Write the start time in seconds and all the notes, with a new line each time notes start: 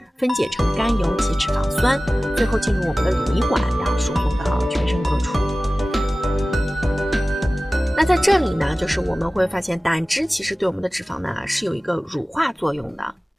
0.29 B5
0.59 G1 D3 B3 D4 G4 B4 D6, kick, closed hi-hat
0.74 closed hi-hat
0.89 G1, closed hi-hat
1.04 D4 G4 B4, closed hi-hat
1.19 G1 E6, snare, closed hi-hat
1.33 closed hi-hat
1.48 G1 D4 G4 D5, closed hi-hat
1.64 closed hi-hat
1.78 G1 F#6, kick, closed hi-hat
1.93 closed hi-hat
2.08 G1 D4 G4 B4, kick, closed hi-hat
2.22 D4 G4 B4, closed hi-hat
2.37 G1 G6, snare, closed hi-hat
2.53 closed hi-hat
2.67 G1, kick, closed hi-hat
2.82 closed hi-hat
2.97 B1 D3 D4 A4 B4 E6, closed hi-hat
3.11 closed hi-hat
3.26 B1, closed hi-hat
3.41 D4 A4 B4 D6, closed hi-hat
3.56 B1, snare, closed hi-hat
3.71 closed hi-hat
3.86 B1 D4 A4 B4 D6, closed hi-hat
4.01 closed hi-hat
4.16 B1 B5, kick, closed hi-hat
4.31 closed hi-hat
4.45 B1 D4 A4 D5, closed hi-hat
4.60 D4 A4 D5, closed hi-hat
4.75 B1, snare, closed hi-hat
4.90 closed hi-hat
5.05 B1 B5, closed hi-hat
5.20 closed hi-hat
5.34 G1 D4 G4 B4 D6, kick, closed hi-hat
5.49 closed hi-hat
5.64 G1, closed hi-hat
5.79 D4 G4 B4, closed hi-hat
5.94 G1 E6, snare, closed hi-hat
6.09 closed hi-hat
6.23 G1 D4 G4 B4, closed hi-hat
6.39 closed hi-hat
6.53 G1 F#6, kick, closed hi-hat
6.68 closed hi-hat
6.83 G1 D4 G4 B4, kick, closed hi-hat
6.98 D4 G4 B4, closed hi-hat
7.13 G1 G6, snare, closed hi-hat
7.28 closed hi-hat
7.42 G1, kick, closed hi-hat
7.57 closed hi-hat
7.72 C2 C4 D4 E4 C5 F#6, closed hi-hat
7.87 closed hi-hat
8.02 C2, closed hi-hat
8.17 D4 E4 F#4 E6, closed hi-hat
8.31 C2, snare, closed hi-hat
8.46 closed hi-hat
8.61 C2 D4 E4 F#4 F#6, kick, closed hi-hat
8.76 closed hi-hat
8.91 C2 G6, kick, closed hi-hat
9.06 closed hi-hat
9.21 C2 D4 E4 C5, closed hi-hat
9.35 D4 E4 C5, closed hi-hat
9.50 C2, snare, closed hi-hat
9.65 closed hi-hat
9.80 C2, closed hi-hat
9.95 closed hi-hat